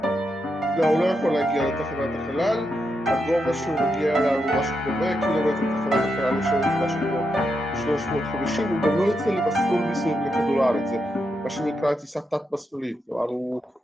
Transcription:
<<
  \new Staff \with { instrumentName = "Upright piano" } { \time 4/4 \key g \minor \tempo 4 = 82 << { d''8. f''16 g''8. f''16 ees''4. r8 | g''4 f''8 e''8 fis''4 d''8. r16 | e''8. f''16 g''4 d''4. r8 | d''8. f''16 g''4 g''4. r8 | } \\ { bes'2 bes'2 | e''2 a'2 | g'2 bes'4. r8 | bes'2 bes'2 | } >> }
  \new Staff \with { instrumentName = "Upright piano" } { \clef bass \time 4/4 \key g \minor g,8 d8 bes8 d'8 ees,8 bes,8 f8 bes8 | e,8 c8 g8 c'8 d,8 a,8 fis8 a8 | c,8 g,8 e8 g8 d,8 bes,8 d,8 a,8 | g,8 d8 bes8 d'8 bes8 d'8 g8 d8 | }
>>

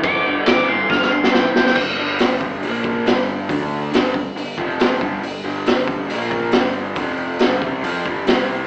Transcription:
<<
  \new Staff \with { instrumentName = "Lead electric guitar" } { \time 4/4 \key g \minor \tempo 4 = 138 d'''8 r8 d'''8 c'''8 f''8 c'''8 g''4 | r1 | r1 | r1 |
r1 | }
  \new Staff \with { instrumentName = "Overdriven electric guitar" } { \clef bass \time 4/4 \key g \minor <g, d>8 <g, d>8 <g, e>8 <g, e>8 <g, d>8 <g, d>8 <g, e>8 <g, e>8 | <g, d>8 <g, d g>4. <bes, f bes>4 <g, d g>4 | <d a d'>4 <g, d g>8 <g, d>8 <g, d>8 <f, c f>4 <g, d g>8 | <g, d>8 <g, d g>4. <bes, f bes>4 <g, d g>4 |
<f, c f>4 <g, d g>8 <c g c'>8 <f c' f'>8 <g, d g>8 <c g c'>4 | }
  \new Staff \with { instrumentName = "Picked electric bass" } { \clef bass \time 4/4 \key g \minor g,,8 g,,8 g,,8 g,,8 g,,8 g,,8 c,8 bes,,8 | g,,8 g,,4. bes,,4 g,,4 | d,4 g,,8 g,,8 g,,8 f,,4 g,,8 | g,,8 g,,4. bes,,4 g,,4 |
f,,4 g,,8 c,8 f,8 g,,8 c,4 | }
  \new DrumStaff \with { instrumentName = "Drums" } \drummode { \time 4/4 <cymc bd>4 <cymc sn>4 <bd sn>16 sn8 sn16 sn8 sn16 sn16 | <cymc bd>4 <hho sn>8 bd8 hho8 bd8 <hho sn>4 | <hho bd>4 <hho sn>8 bd8 hho8 bd8 <hho sn>8 bd8 | hho4 <hho sn>8 bd8 hho8 bd8 <hho sn>4 |
<hho bd>4 <hho sn>8 bd8 hho8 bd8 <hho sn>4 | }
>>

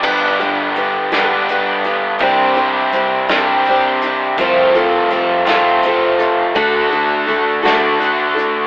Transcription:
<<
  \new Staff \with { instrumentName = "Steel-string acoustic guitar" } { \time 6/8 \key g \major \tempo 4. = 55 <g, d g b d' g'>8 <g b d' g'>8 <g b d' g'>8 <g, d g b d' g'>8 <g b d' g'>8 <g b d' g'>8 | <c g c' d' g'>8 <c' d' g'>8 <g c' d' g'>8 <c g c' d' g'>8 <g c' d' g'>8 <c' d' g'>8 | <c f c' f' a'>8 <c' f' a'>8 <f c' f' a'>8 <c f c' f' a'>8 <f c' f' a'>8 <c' f' a'>8 | <d a d' fis' a'>8 <d' fis' a'>8 <a d' fis' a'>8 <d a d' fis' a'>8 <a d' fis' a'>8 <d' fis' a'>8 | }
  \new Staff \with { instrumentName = "Overdriven electric guitar" } { \time 6/8 \key g \major <g, d g b d' g'>4. <g, d g b d' g'>4. | <c g c' d' g'>4. <c g c' d' g'>4. | <c f a c' f'>4. <c f a c' f'>4. | <d a d' fis'>4. <d a d' fis'>4. | }
  \new Staff \with { instrumentName = "Fingered electric bass" } { \clef bass \time 6/8 \key g \major g,,2 r4 | c,4. c,4. | c,2 r4 | d,4. d,4. | }
  \new DrumStaff \with { instrumentName = "Drums" } \drummode { \time 6/8 <cymc bd>8 hh8 hh8 <hh sn>8 hh8 hh8 | <hh bd>8 hh8 hh8 <hh sn>8 hh8 hh8 | <hh bd>8 hh8 hh8 <hh sn>8 hh8 hh8 | <hh bd>8 hh8 <hh bd>8 <hh sn>8 hh8 hh8 | }
>>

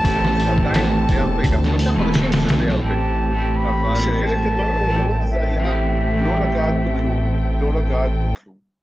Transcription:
<<
  \new Staff \with { instrumentName = "Flute" } { \time 4/4 \key a \minor \tempo 4 = 86 a''2. r4 | a''4 b''4 a''4. e''8~ | e''2.~ e''8 r8 | }
  \new Staff \with { instrumentName = "String section" } { \time 4/4 \key a \minor <c' a' a''>1 | <c' a' g''>1~ | <c' a' g''>1 | }
  \new Staff \with { instrumentName = "Clean electric guitar" } { \time 4/4 \key a \minor <e a c' g'>8. <e a c' g'>2 <e a c' b'>16 <e a c' a'>4 | <e a c' g'>8. <e a c' g'>2~ <e a c' g'>16 <e a c' g'>16 r8. | <e a c' g'>8. <e a c' g'>2.~ <e a c' g'>16 | }
  \new Staff \with { instrumentName = "Detuned saw bass" } { \clef bass \time 4/4 \key a \minor a,,4. e,,8 d,8. e,,8. b,,8 | a,,1~ | a,,1 | }
  \new DrumStaff \with { instrumentName = "Drums" } \drummode { \time 4/4 <hho bd>16 sn16 hho16 bd16 <hho sn>8 <hho bd>8 <hho bd>16 sn16 hho8 <hho sn>16 <hho sn>16 <hho sn>16 sn16 | r4 r4 r4 r4 | r4 r4 r4 r4 | }
>>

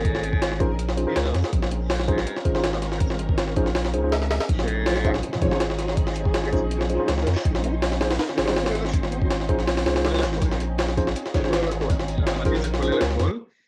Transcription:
<<
  \new Staff \with { instrumentName = "Digital synth lead" } { \time 4/4 \key bes \minor \tempo 4 = 162 r4. bes'16 bes'16 r8. bes'16 bes'16 r8. | r1 | r1 | r2 r8 des''16 des''16 r4 |
r8. aes'4. r4. r16 | r1 | r1 | r2 r8 des''16 des''16 r4 |
r4. bes'16 bes'16 r8. bes'16 bes'16 r8. | }
  \new Staff \with { instrumentName = "String machine" } { \time 4/4 \key bes \minor << { aes'1 | bes'1~ | bes'1 | aes'1~ |
aes'1 | c''1~ | c''1 | aes'1~ |
aes'1 | } \\ { <c' des' ees'>1~ | <c' des' ees'>1~ | <c' des' ees'>1~ | <c' des' ees'>1~ |
<c' des' ees'>1~ | <c' des' ees'>1~ | <c' des' ees'>1~ | <c' des' ees'>1~ |
<c' des' ees'>1 | } >> }
  \new Staff \with { instrumentName = "Tine electric piano" } { \time 4/4 \key bes \minor r4. <des' ees' f' aes' c''>16 r8. <des' ees' f' aes' c''>16 <des' ees' f' aes' c''>16 r4 | r4. <des' ees' f' aes' c''>16 r8. <des' ees' f' aes' c''>16 <des' ees' f' aes' c''>16 r4 | r4. <des' ees' f' aes' c''>16 r8. <des' ees' f' aes' c''>16 <des' ees' f' aes' c''>16 r4 | r4. <des' ees' f' aes' c''>16 r8. <des' ees' f' aes' c''>16 <des' ees' f' aes' c''>16 r4 |
r4. <des' ees' f' aes' c''>16 r8. <des' ees' f' aes' c''>16 <des' ees' f' aes' c''>16 r4 | r4. <des' ees' f' aes' c''>16 r8. <des' ees' f' aes' c''>16 <des' ees' f' aes' c''>16 r4 | r4. <des' ees' f' aes' c''>16 r8. <des' ees' f' aes' c''>16 <des' ees' f' aes' c''>16 r4 | r4. <des' ees' f' aes' c''>16 r8. <des' ees' f' aes' c''>16 <des' ees' f' aes' c''>16 r4 |
r4. <des' ees' f' aes' c''>16 r8. <des' ees' f' aes' c''>16 <des' ees' f' aes' c''>16 r4 | }
  \new Staff \with { instrumentName = "Sub bass" } { \clef bass \time 4/4 \key bes \minor aes,,4. bes,,4 r8 des,8 f,8 | bes,,2 r8 aes,,4.~ | aes,,4. bes,,4 des,4 r8 | bes,,2 r8 aes,,4.~ |
aes,,4. bes,,4 r8 des,8 f,8 | bes,,2 r8 aes,,4.~ | aes,,4. bes,,4 c,4 aes,,8 | bes,,2 r8 aes,,4.~ |
aes,,4. bes,,4 r8 des,8 f,8 | }
  \new DrumStaff \with { instrumentName = "Drums" } \drummode { \time 4/4 <hh bd>16 sn16 hh16 bd16 <hh sn>16 sn16 <hh bd>8 hh16 sn16 hh8 <hh sn>16 sn16 <hh sn>16 sn16 | <hh bd>16 sn16 hh8 <hho sn>16 sn16 <hh bd>16 sn16 hh16 sn16 <hh bd>16 sn16 <hh sn>16 sn16 <hh sn>16 sn16 | <hh bd>16 sn16 hh16 bd16 <hh sn>16 sn16 <hh bd>16 sn16 <hho sn>16 sn16 hh8 <hho sn>16 sn16 <hho sn>16 <hho sn>16 | <hh bd>16 sn16 hh8 <hho sn>16 sn16 <hh bd>16 sn16 hh16 sn16 <hh bd>16 sn16 <hh sn>16 sn16 <hh sn>16 sn16 |
<hh bd>16 sn16 hh16 bd16 <hh sn>16 sn16 <hh bd>8 hh16 sn16 hh8 <hh sn>16 sn16 <hh sn>16 sn16 | <hh bd>16 sn16 hh8 <hho sn>16 sn16 <hho sn>16 <hho sn>16 <hho sn>16 sn16 <hho sn>16 <hho sn>16 <hho sn>16 <hho sn>16 <hh sn>16 sn16 | <hh bd>16 sn16 hh16 bd16 <hh sn>16 sn16 <hh bd>16 sn16 <hho sn>16 <hho sn>16 <hho sn>16 <hho sn>16 <hho sn>16 <hho sn>32 <hho sn>32 <hh sn>16 sn16 | <hh bd>16 sn16 hh8 <hh hho sn>16 <hh sn>16 <hh bd>16 sn16 hh16 <hh sn>16 <hh bd sn>16 sn16 <hh sn>16 sn16 <hh sn>16 <hh sn>16 |
<hh bd>16 sn16 hh16 bd16 <hh sn>16 sn16 <hh bd>16 sn16 hh16 sn16 hh16 hh16 <hh sn>16 sn16 <hh sn>8 | }
>>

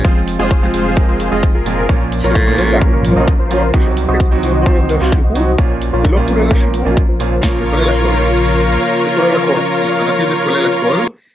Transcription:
<<
  \new Staff \with { instrumentName = "Supersaw synth" } { \time 4/4 \key bes \minor \tempo 4 = 130 <f' aes' c''>16 r8 <f' aes' c''>8. <f' aes' c''>8. <f' aes' c''>8 <f' aes' ees''>16 r16 <f' aes' bes'>8. | <f' bes' des''>16 r8 <f' bes' des''>8. <f' bes' des''>8. <f' bes' des''>8 <f' bes' ees''>16 r16 <f' bes' c''>8. | <ges' c'' ees''>16 r8 <ges' c'' ees''>8. <ges' c'' ees''>8. <ges' c'' ees''>8 <ges' c'' f''>16 r16 <ges' c'' ees''>8. | <f' bes' des''>16 r8 <f' bes' des''>8. <f' bes' des''>8. <f' bes' des''>8 <f' bes' ees''>16 r16 <f' bes' c''>8. |
<f' bes' des''>1~ | <f' bes' des''>1 | }
  \new Staff \with { instrumentName = "Felt piano" } { \time 4/4 \key bes \minor <f aes c' f'>8. <f aes c' f'>16 r16 <f aes c' f'>8. <f aes c' bes'>8. <f aes c' f'>16 r8 <bes, f aes c' f'>16 r16 | <bes, f bes des' f'>8. <bes, f bes des' f'>16 r16 <bes, f bes des' f'>8. <bes, f bes des' bes'>8. <bes, f bes des' f'>16 r8 <f bes des' f'>16 r16 | <c ges c' ees' ges'>8. <c ges c' ees' ges'>16 r16 <c ges c' ees' ges'>8. <c ges c' ees' c''>8. <c ges c' ees' ges'>16 r8 <ges c' ees' ges'>16 r16 | <bes, f bes des' f'>8. <bes, f bes des' f'>16 r16 <bes, f bes des' f'>8. <bes, f bes des' bes'>8. <bes, f bes des' f'>16 r8 <bes, f bes des' f'>16 r16 |
<f bes des' f'>1~ | <f bes des' f'>1 | }
  \new Staff \with { instrumentName = "Supersaw synth" } { \clef bass \time 4/4 \key bes \minor << { <f f'>1~ | <f f'>1 | <ges ges'>1 | <f f'>1 |
<des f bes f' bes'>1~ | <des f bes f' bes'>1 | } \\ { <aes, c c'>1 | <bes, des des'>1 | <c ees ees'>1 | <bes, des des'>1 |
r1 | r1 | } >> }
  \new Staff \with { instrumentName = "Sub bass" } { \clef bass \time 4/4 \key bes \minor f,,8. f,,8. f,,8. f,,8 f,,8 f,,8. | bes,,8. bes,,8. bes,,8. bes,,8 bes,,8 bes,,8. | c,8. c,8. c,8. c,8 c,8 c,8. | bes,,8. bes,,8. bes,,8. bes,,8 bes,,8 bes,,8. |
bes,,2. r4 | r1 | }
  \new DrumStaff \with { instrumentName = "Drums" } \drummode { \time 4/4 bd8 hho8 bd8 hho8 bd8 hho8 bd8 hho8 | bd8 hho8 bd8 hho8 bd8 hho8 bd8 hho8 | bd8 hho8 bd8 hho8 bd8 hho8 bd8 hho8 | bd8 hho8 bd8 hho8 bd8 hho8 bd8 hho8 |
<bd sn>4 r4 r4 r4 | r4 r4 r4 r4 | }
>>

